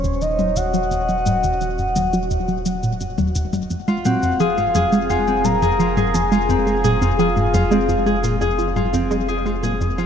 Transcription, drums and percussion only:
0.04 cabasa
0.21 cabasa
0.39 high tom, cabasa
0.56 cabasa
0.74 cabasa
0.91 cabasa
1.09 cabasa
1.26 high tom, cabasa
1.43 cabasa
1.61 cabasa
1.78 cabasa
1.96 high tom, cabasa
2.13 cabasa
2.31 cabasa
2.48 cabasa
2.66 cabasa
2.83 cabasa
3.01 cabasa
3.18 high tom, cabasa
3.35 cabasa
3.53 high tom, cabasa
3.70 cabasa
3.88 cabasa
4.05 high tom, cabasa
4.23 cabasa
4.40 cabasa
4.58 cabasa
4.75 high tom, cabasa
4.92 cabasa
5.10 cabasa
5.27 cabasa
5.45 high tom, cabasa
5.62 cabasa
5.80 cabasa
5.97 high tom, cabasa
6.15 cabasa
6.32 cabasa
6.50 cabasa
6.67 cabasa
6.84 high tom, cabasa
7.02 cabasa
7.19 cabasa
7.37 cabasa
7.54 high tom, cabasa
7.71 cabasa
7.89 cabasa
8.06 cabasa
8.24 cabasa
8.41 cabasa
8.59 cabasa
8.76 high tom, cabasa
8.94 cabasa
9.11 high tom, cabasa
9.29 cabasa
9.46 cabasa
9.63 high tom, cabasa
9.81 cabasa
9.98 cabasa

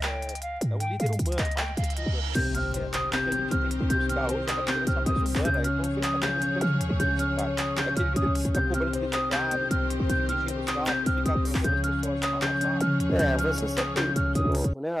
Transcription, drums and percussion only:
0.03 clap, closed hi-hat
0.22 closed hi-hat
0.29 closed hi-hat
0.35 closed hi-hat
0.42 closed hi-hat
0.61 closed hi-hat
0.80 closed hi-hat
1.00 closed hi-hat
1.06 closed hi-hat
1.13 closed hi-hat
1.19 closed hi-hat
1.26 closed hi-hat
1.32 closed hi-hat
1.39 clap, closed hi-hat
1.45 closed hi-hat
1.51 closed hi-hat
1.58 clap, closed hi-hat
1.77 closed hi-hat
1.84 closed hi-hat
1.90 closed hi-hat
1.97 closed hi-hat
2.35 closed hi-hat, crash
2.55 closed hi-hat
2.74 closed hi-hat
2.93 clap, closed hi-hat
3.13 clap, closed hi-hat
3.32 closed hi-hat
3.51 closed hi-hat
3.71 closed hi-hat
3.90 closed hi-hat
4.09 closed hi-hat
4.29 closed hi-hat
4.48 clap, closed hi-hat
4.68 clap, closed hi-hat
4.87 closed hi-hat
5.06 closed hi-hat
5.26 open hi-hat
5.35 clap
5.45 closed hi-hat
5.64 closed hi-hat
5.84 closed hi-hat
6.03 clap, closed hi-hat
6.22 clap, closed hi-hat
6.42 closed hi-hat
6.61 closed hi-hat
6.81 closed hi-hat
7.00 closed hi-hat
7.19 closed hi-hat
7.39 closed hi-hat
7.58 clap, closed hi-hat
7.77 clap, closed hi-hat
7.97 closed hi-hat
8.16 closed hi-hat
8.35 closed hi-hat, open hi-hat
8.45 closed hi-hat
8.55 closed hi-hat
8.74 closed hi-hat
8.93 closed hi-hat
9.13 clap, closed hi-hat
9.32 clap, closed hi-hat
9.51 closed hi-hat
9.71 closed hi-hat
9.90 closed hi-hat
10.10 closed hi-hat
10.29 closed hi-hat
10.48 closed hi-hat
10.68 clap, closed hi-hat
10.87 clap, closed hi-hat
11.06 closed hi-hat
11.26 closed hi-hat
11.45 open hi-hat
11.55 clap
11.64 closed hi-hat
11.84 closed hi-hat
12.03 closed hi-hat
12.23 clap, closed hi-hat
12.42 clap, closed hi-hat
12.61 closed hi-hat
12.81 closed hi-hat
13.00 closed hi-hat
13.19 closed hi-hat
13.39 closed hi-hat
13.58 closed hi-hat
13.77 clap, closed hi-hat
13.97 clap, closed hi-hat
14.16 closed hi-hat
14.35 closed hi-hat
14.55 closed hi-hat, open hi-hat
14.64 closed hi-hat

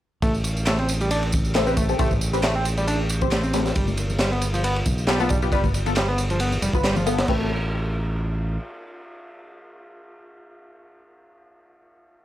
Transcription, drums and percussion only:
0.22 kick, ride, tambourine
0.34 tambourine
0.44 ride, tambourine
0.57 tambourine
0.66 snare, clap, ride, tambourine
0.78 ride
0.89 ride, tambourine
1.00 ride, tambourine
1.11 ride, tambourine
1.23 ride
1.32 kick, ride, tambourine
1.45 tambourine
1.55 snare, clap, ride, tambourine
1.67 tambourine
1.77 kick, ride, tambourine
1.89 tambourine
1.99 kick, ride, tambourine
2.11 kick, tambourine
2.21 ride, tambourine
2.33 ride, tambourine
2.43 snare, clap, ride, tambourine
2.65 ride, tambourine
2.77 ride, tambourine
2.88 ride, tambourine
3.09 ride, tambourine
3.21 kick, tambourine
3.31 snare, clap, ride, tambourine
3.43 tambourine
3.53 snare, ride, tambourine
3.66 snare, tambourine
3.75 kick, ride, tambourine
3.88 tambourine, high conga
3.97 ride, tambourine
4.10 tambourine, low conga
4.19 snare, clap, ride, tambourine
4.33 ride
4.41 ride, tambourine
4.54 ride, tambourine
4.64 ride, tambourine
4.76 ride
4.86 kick, ride, tambourine
4.98 tambourine
5.07 snare, clap, ride, tambourine
5.20 tambourine, high conga
5.29 kick, ride, tambourine
5.42 tambourine
5.52 kick, ride, tambourine
5.64 kick, tambourine, high conga
5.74 ride, tambourine
5.86 ride, tambourine, low conga
5.96 snare, clap, ride, tambourine
6.18 ride, tambourine
6.30 ride, tambourine
6.40 ride, tambourine
6.52 tambourine, low conga
6.62 ride, tambourine
6.73 kick, tambourine
6.84 snare, clap, ride, tambourine
6.96 tambourine, high conga, low conga
7.06 ride, tambourine
7.18 snare, ride, tambourine
7.28 kick, crash

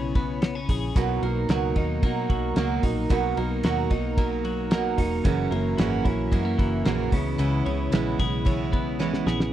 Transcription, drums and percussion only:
0.15 kick, ride
0.42 snare, ride
0.69 kick, open hi-hat, ride
0.96 kick, hi-hat pedal, ride
1.23 ride
1.49 snare, ride
1.76 kick, ride
2.03 kick, ride
2.30 kick, ride
2.56 snare, ride
2.83 kick, open hi-hat, ride
3.10 kick, hi-hat pedal, ride
3.37 ride
3.63 snare, ride
3.91 kick, ride
4.17 kick, ride
4.45 ride
4.71 snare, ride
4.98 kick, open hi-hat, ride
5.25 kick, hi-hat pedal, ride
5.52 ride
5.78 snare, ride
6.05 kick, ride
6.32 kick, ride
6.59 kick, ride
6.85 snare, ride
7.12 kick, open hi-hat, ride
7.39 hi-hat pedal, ride
7.66 ride
7.92 snare, ride
8.19 kick, ride
8.46 kick, ride
8.73 kick, ride
9.00 snare
9.14 snare
9.27 snare
9.40 snare

